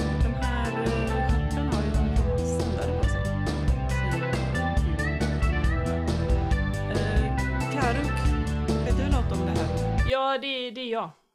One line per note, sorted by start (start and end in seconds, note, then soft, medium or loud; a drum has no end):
0.00 0.18 D2 medium
0.00 0.20 G2 medium
0.00 0.20 G3 medium
0.00 0.21 B3 medium
0.00 0.20 D4 medium
0.00 0.19 G4 medium
0.00 0.37 D5 medium
0.20 0.41 C2 medium
0.20 1.29 C3 medium
0.20 0.41 G3 soft
0.20 0.41 C4 soft
0.20 0.42 G4 soft
0.20 kick loud
0.20 closed hi-hat medium
0.41 0.62 C2 medium
0.41 0.84 E3 soft
0.41 0.84 G3 soft
0.41 0.85 C4 medium
0.41 0.86 G4 medium
0.41 0.64 B4 medium
0.41 closed hi-hat medium
0.63 0.84 C3 medium
0.63 1.29 E3 medium
0.63 0.86 A4 medium
0.63 closed hi-hat medium
0.85 1.05 C2 medium
0.85 1.07 E3 medium
0.85 1.07 G3 medium
0.85 1.06 C4 medium
0.85 1.06 G4 medium
0.85 1.07 G4 medium
0.85 snare loud
0.85 closed hi-hat medium
1.07 1.27 C2 medium
1.07 1.28 G3 soft
1.07 1.29 C4 soft
1.07 1.29 G4 medium
1.07 1.49 A4 medium
1.07 closed hi-hat medium
1.28 1.49 D2 medium
1.28 1.71 D3 medium
1.28 1.72 A3 medium
1.28 1.72 D4 medium
1.28 1.72 F#4 medium
1.28 kick loud
1.28 closed hi-hat medium
1.50 1.71 D2 medium
1.50 2.17 D3 medium
1.50 closed hi-hat medium
1.72 1.92 D2 medium
1.72 1.94 D3 medium
1.72 1.94 A3 medium
1.72 1.93 D4 medium
1.72 1.92 F#4 medium
1.72 snare loud
1.72 closed hi-hat medium
1.94 2.14 D2 medium
1.94 2.16 A3 soft
1.94 2.16 D4 soft
1.94 2.15 F#4 medium
1.94 kick medium
1.94 closed hi-hat medium
2.15 2.36 E1 medium
2.15 3.03 E2 medium
2.15 2.59 E3 medium
2.15 2.59 G3 medium
2.15 2.60 B3 medium
2.15 2.60 G4 medium
2.15 kick medium
2.15 closed hi-hat medium
2.38 2.58 E2 medium
2.38 3.03 E3 medium
2.38 closed hi-hat soft
2.59 2.80 E1 medium
2.59 2.81 E3 medium
2.59 2.81 G3 medium
2.59 2.80 B3 medium
2.59 2.79 G4 medium
2.59 snare loud
2.59 closed hi-hat medium
2.81 3.01 E1 medium
2.81 3.02 E3 soft
2.81 3.01 G3 medium
2.81 3.02 B3 soft
2.81 3.02 G4 medium
2.81 closed hi-hat medium
3.02 3.23 G1 medium
3.02 3.46 G2 medium
3.02 3.46 D3 medium
3.02 3.45 G3 medium
3.02 3.46 B3 medium
3.02 3.47 D4 medium
3.02 3.47 G4 medium
3.02 3.91 D5 medium
3.02 kick loud
3.02 closed hi-hat medium
3.25 3.45 G1 medium
3.25 3.68 G3 medium
3.25 closed hi-hat medium
3.46 3.66 D2 medium
3.46 3.68 G3 medium
3.46 3.68 B3 medium
3.46 3.69 D4 medium
3.46 3.67 G4 medium
3.46 snare medium
3.46 closed hi-hat medium
3.68 3.88 C2 medium
3.68 4.77 C3 medium
3.68 3.88 G3 soft
3.68 3.90 C4 soft
3.68 3.90 G4 medium
3.68 kick loud
3.68 closed hi-hat medium
3.89 4.10 C2 medium
3.89 4.31 E3 medium
3.89 4.32 G3 medium
3.89 4.32 C4 medium
3.89 4.33 G4 medium
3.89 4.13 B4 medium
3.89 closed hi-hat medium
4.11 4.32 C3 medium
4.11 4.77 E3 medium
4.11 4.23 A4 medium
4.11 closed hi-hat medium
4.23 4.33 B4 medium
4.32 4.53 C2 medium
4.32 4.54 E3 medium
4.32 4.55 G3 medium
4.32 4.54 C4 medium
4.32 4.53 G4 medium
4.32 4.54 C5 medium
4.32 snare loud
4.32 closed hi-hat medium
4.54 4.75 E2 medium
4.54 4.76 G3 soft
4.54 4.76 C4 soft
4.54 4.76 G4 soft
4.54 4.95 D5 medium
4.54 closed hi-hat medium
4.76 4.97 D2 medium
4.76 5.18 D3 medium
4.76 5.19 A3 medium
4.76 5.19 D4 medium
4.76 5.20 F#4 medium
4.76 kick medium
4.76 closed hi-hat medium
4.98 5.18 D2 medium
4.98 5.63 D3 medium
4.98 5.20 E5 medium
4.98 closed hi-hat medium
5.20 5.40 D2 medium
5.20 5.42 D3 medium
5.20 5.42 A3 medium
5.20 5.41 D4 medium
5.20 5.40 F#4 medium
5.20 5.26 F#5 medium
5.20 snare medium
5.20 closed hi-hat medium
5.41 5.62 D2 medium
5.41 5.64 A3 soft
5.41 5.64 D4 soft
5.41 5.63 F#4 soft
5.41 5.52 E5 medium
5.41 kick medium
5.41 closed hi-hat medium
5.53 5.63 D5 medium
5.63 5.84 E1 medium
5.63 6.50 E2 medium
5.63 6.06 E3 soft
5.63 6.07 G3 medium
5.63 6.08 B3 medium
5.63 6.08 G4 medium
5.63 6.10 E5 medium
5.63 kick loud
5.63 closed hi-hat medium
5.85 6.06 E2 medium
5.85 6.51 E3 medium
5.85 closed hi-hat medium
6.07 6.28 E1 medium
6.07 6.29 E3 soft
6.07 6.28 G3 medium
6.07 6.28 B3 medium
6.07 6.27 G4 medium
6.07 6.25 D5 medium
6.07 snare loud
6.07 closed hi-hat medium
6.28 6.49 E1 medium
6.28 6.51 E3 soft
6.28 6.50 G3 soft
6.28 6.51 B3 medium
6.28 6.50 G4 medium
6.28 kick medium
6.28 closed hi-hat medium
6.50 6.71 G1 medium
6.50 6.94 G2 medium
6.50 6.94 D3 medium
6.50 6.93 G3 medium
6.50 6.94 B3 medium
6.50 6.94 D4 medium
6.50 6.95 G4 medium
6.50 7.37 D5 loud
6.50 kick medium
6.50 closed hi-hat medium
6.73 6.93 G1 medium
6.73 7.16 G3 medium
6.73 closed hi-hat medium
6.94 7.15 G1 medium
6.94 7.16 G3 soft
6.94 7.16 B3 medium
6.94 7.16 D4 medium
6.94 7.15 G4 medium
6.94 snare loud
6.94 closed hi-hat medium
7.16 7.36 C2 medium
7.16 8.24 C3 medium
7.16 7.38 G3 soft
7.16 7.38 E4 soft
7.16 7.38 G4 medium
7.16 kick loud
7.16 closed hi-hat medium
7.37 7.58 C2 medium
7.37 7.81 E3 soft
7.37 7.82 G3 medium
7.37 8.02 C4 medium
7.37 7.82 E4 medium
7.37 7.82 G4 medium
7.37 7.60 B4 medium
7.37 closed hi-hat medium
7.59 7.80 C3 medium
7.59 8.24 E3 medium
7.59 7.80 A4 medium
7.59 closed hi-hat medium
7.81 8.01 C2 medium
7.81 8.03 E3 medium
7.81 8.04 G3 medium
7.81 8.04 E4 medium
7.81 8.03 G4 medium
7.81 snare loud
7.81 closed hi-hat medium
7.93 snare soft
8.03 8.23 C2 medium
8.03 8.25 G3 soft
8.03 8.24 C4 medium
8.03 8.25 E4 soft
8.03 8.25 G4 medium
8.03 8.44 A4 medium
8.03 closed hi-hat medium
8.25 8.45 D2 medium
8.25 8.68 D3 medium
8.25 8.68 A3 medium
8.25 8.69 D4 medium
8.25 8.69 F#4 medium
8.25 kick loud
8.25 closed hi-hat medium
8.46 8.66 D2 medium
8.46 9.11 D3 medium
8.46 closed hi-hat medium
8.68 8.88 D2 medium
8.68 8.90 D3 medium
8.68 8.90 A3 medium
8.68 8.91 D4 medium
8.68 8.89 F#4 medium
8.68 snare loud
8.68 closed hi-hat medium
8.90 9.10 F#2 medium
8.90 9.13 A3 soft
8.90 9.12 D4 soft
8.90 9.12 F#4 soft
8.90 kick medium
8.90 closed hi-hat medium
9.11 9.32 E1 medium
9.11 9.97 E2 medium
9.11 9.54 E3 medium
9.11 9.54 G3 medium
9.11 9.55 B3 medium
9.11 9.56 G4 medium
9.11 kick medium
9.11 closed hi-hat medium
9.33 9.53 E2 medium
9.33 9.98 E3 medium
9.33 closed hi-hat medium
9.54 9.75 E1 medium
9.54 9.76 E3 medium
9.54 9.76 G3 medium
9.54 9.76 B3 medium
9.54 9.75 G4 medium
9.54 snare loud
9.54 closed hi-hat medium
9.76 9.96 A1 medium
9.76 9.98 E3 medium
9.76 9.98 G3 soft
9.76 9.98 B3 medium
9.76 9.98 G4 medium
9.76 closed hi-hat medium
9.98 10.10 G1 medium
9.98 10.10 G2 medium
9.98 10.10 D3 medium
9.98 10.10 G3 medium
9.98 10.10 B3 medium
9.98 10.10 D4 medium
9.98 10.10 G4 medium
9.98 10.10 D5 loud
9.98 kick loud
9.98 closed hi-hat medium